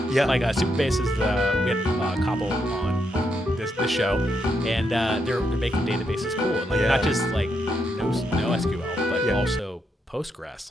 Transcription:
0.00 0.11 E2 medium
0.08 0.53 G4 medium
0.08 short guiro medium
0.23 0.50 B1 medium
0.23 0.35 B3 medium
0.23 0.35 E4 medium
0.23 0.35 F#4 medium
0.23 long guiro medium
0.56 0.83 F#2 medium
0.56 0.79 B3 medium
0.56 0.79 E4 medium
0.56 0.79 G4 medium
0.56 bombo low medium
0.56 bombo rim medium
0.56 high conga medium
0.56 short guiro medium
0.73 short guiro medium
0.89 1.41 B1 medium
0.89 1.04 F#4 medium
0.89 bombo low medium
0.89 long guiro medium
1.06 1.13 A4 medium
1.20 1.32 B3 medium
1.20 1.32 D#4 medium
1.20 1.32 F#4 medium
1.20 1.28 B4 medium
1.20 bombo rim medium
1.20 high conga medium
1.20 short guiro medium
1.36 1.71 B4 loud
1.36 short guiro medium
1.52 1.79 F#2 loud
1.52 1.64 B3 medium
1.52 1.64 D#4 medium
1.52 1.64 A4 medium
1.52 long guiro medium
1.69 1.84 A4 medium
1.84 2.12 F#2 medium
1.84 2.09 B3 medium
1.84 2.09 D#4 medium
1.84 2.00 F#4 medium
1.84 2.09 F#4 medium
1.84 bombo low medium
1.84 bombo rim medium
1.84 high conga medium
1.84 short guiro medium
2.00 2.08 F#4 medium
2.00 bombo rim medium
2.00 short guiro medium
2.14 2.70 B1 medium
2.14 2.46 D#4 medium
2.14 bombo low medium
2.19 long guiro medium
2.34 high conga medium
2.50 2.62 B3 medium
2.50 2.62 D#4 medium
2.50 2.62 A4 medium
2.50 bombo rim medium
2.50 high conga medium
2.50 short guiro medium
2.63 3.10 F#4 medium
2.63 short guiro medium
2.82 3.08 F#2 medium
2.82 2.94 B3 medium
2.82 2.94 D#4 medium
2.82 2.94 F#4 medium
2.82 long guiro medium
3.13 3.41 F#2 medium
3.13 3.37 B3 medium
3.13 3.37 D#4 medium
3.13 3.37 A4 medium
3.13 bombo low medium
3.13 bombo rim medium
3.13 high conga medium
3.13 short guiro medium
3.31 short guiro medium
3.46 3.99 E2 medium
3.46 3.54 G4 medium
3.46 bombo low medium
3.46 long guiro medium
3.62 3.69 A4 medium
3.77 3.90 B3 medium
3.77 3.90 E4 medium
3.77 3.90 G4 medium
3.77 3.85 B4 loud
3.77 bombo rim medium
3.77 high conga medium
3.77 short guiro medium
3.95 4.25 B4 medium
3.95 short guiro medium
4.10 4.37 B1 medium
4.10 4.23 B3 medium
4.10 4.23 E4 medium
4.10 4.23 G4 medium
4.10 long guiro medium
4.27 4.42 A4 medium
4.43 4.70 B1 medium
4.43 4.67 B3 medium
4.43 4.67 E4 medium
4.43 4.59 G4 medium
4.43 4.67 G4 medium
4.43 bombo low medium
4.43 bombo rim medium
4.43 high conga medium
4.43 short guiro medium
4.60 4.69 G4 medium
4.60 short guiro medium
4.76 5.28 E2 medium
4.76 5.07 E4 medium
4.76 bombo low medium
4.76 long guiro medium
4.93 high conga medium
5.09 5.20 B3 medium
5.09 5.20 E4 medium
5.09 5.20 G4 medium
5.09 bombo rim medium
5.09 high conga medium
5.09 short guiro medium
5.25 5.71 G4 medium
5.25 short guiro medium
5.40 5.66 B1 medium
5.40 5.52 B3 medium
5.40 5.52 E4 medium
5.40 5.52 G4 medium
5.40 long guiro medium
5.73 5.99 B1 medium
5.73 5.96 B3 medium
5.73 5.96 E4 medium
5.73 5.96 G4 medium
5.73 bombo low medium
5.73 bombo rim medium
5.73 high conga medium
5.73 short guiro medium
5.90 bombo rim medium
5.90 short guiro medium
6.06 6.57 E2 medium
6.06 6.22 G4 medium
6.06 bombo low medium
6.06 long guiro medium
6.21 6.38 A4 medium
6.21 high conga medium
6.37 6.49 B3 medium
6.37 6.49 E4 medium
6.37 6.50 G4 medium
6.37 6.53 B4 medium
6.37 bombo rim medium
6.37 high conga medium
6.37 short guiro medium
6.53 6.61 B4 medium
6.53 short guiro medium
6.70 6.96 B1 medium
6.70 6.81 B3 medium
6.70 6.81 E4 medium
6.70 6.82 A4 medium
6.70 7.00 B4 loud
6.70 long guiro medium
7.02 7.28 B1 medium
7.02 7.25 B3 medium
7.02 7.25 E4 medium
7.02 7.25 G4 medium
7.02 7.32 A4 medium
7.02 bombo low medium
7.02 bombo rim medium
7.02 high conga medium
7.02 short guiro medium
7.19 bombo rim medium
7.19 short guiro medium
7.35 7.87 E2 medium
7.35 8.27 G4 medium
7.35 bombo low medium
7.35 long guiro medium
7.51 high conga medium
7.67 7.79 B3 medium
7.67 7.79 E4 medium
7.67 7.79 G4 medium
7.67 bombo rim medium
7.67 high conga medium
7.67 short guiro medium
7.84 short guiro medium
8.00 8.25 B1 medium
8.00 8.11 B3 medium
8.00 8.11 E4 medium
8.00 8.11 A4 medium
8.00 long guiro medium
8.16 8.31 D#5 medium
8.16 high conga medium
8.30 8.58 B1 medium
8.30 8.54 B3 medium
8.30 8.54 E4 medium
8.30 8.54 G4 medium
8.30 8.46 E5 medium
8.30 bombo low medium
8.30 bombo rim medium
8.30 low conga medium
8.30 short guiro medium
8.48 8.63 G5 medium
8.48 low conga loud
8.48 short guiro medium
8.64 9.16 E2 medium
8.64 8.71 G4 medium
8.64 bombo low medium
8.64 long guiro medium
8.81 8.96 A4 medium
8.97 9.08 B3 medium
8.97 9.08 E4 medium
8.97 9.08 G4 medium
8.97 9.11 B4 loud
8.97 bombo rim medium
8.97 high conga medium
8.97 short guiro medium
9.13 9.47 B4 loud
9.13 short guiro medium
9.27 9.55 B1 medium
9.27 9.39 B3 medium
9.27 9.39 E4 medium
9.27 9.40 G4 medium
9.27 long guiro medium
9.46 9.59 A4 medium

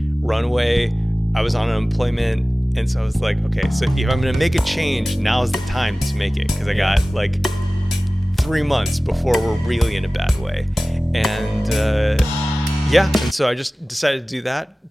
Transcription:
0.00 0.72 D2 medium
0.76 1.44 A1 medium
1.47 2.15 A1 medium
2.19 3.11 B1 medium
3.14 3.59 A1 medium
3.62 4.07 C#2 medium
3.62 high tom soft
3.87 mid tom medium
4.11 4.58 E1 medium
4.11 mid tom medium
4.34 floor tom medium
4.58 5.97 F#1 medium
4.58 kick medium
4.58 closed hi-hat medium
5.06 closed hi-hat medium
5.53 cross-stick medium
5.53 closed hi-hat medium
6.01 6.45 C#2 medium
6.01 closed hi-hat medium
6.49 8.35 F#1 medium
6.49 closed hi-hat medium
6.97 kick medium
6.97 closed hi-hat medium
7.44 cross-stick medium
7.44 closed hi-hat medium
7.91 closed hi-hat medium
8.38 9.06 E1 medium
8.38 kick loud
8.38 closed hi-hat medium
8.86 closed hi-hat medium
9.11 9.78 E1 medium
9.34 cross-stick loud
9.34 closed hi-hat medium
9.81 10.73 F#1 medium
9.81 kick medium
9.81 closed hi-hat medium
10.29 kick medium
10.29 closed hi-hat medium
10.77 11.24 E1 loud
10.77 closed hi-hat medium
11.24 11.73 G#1 medium
11.24 cross-stick loud
11.24 closed hi-hat medium
11.71 12.17 C#2 medium
11.71 closed hi-hat medium
12.19 13.31 D2 medium
12.19 kick loud
12.19 crash medium
12.67 ride medium
13.14 snare loud
13.14 ride medium

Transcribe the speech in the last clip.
runway. I was on unemployment. And so I was like, okay, so if I'm going to make a change, now's the time to make it because I Yeah. got like three months before we're really in a bad way. And uh, yeah, and so I just decided to do that.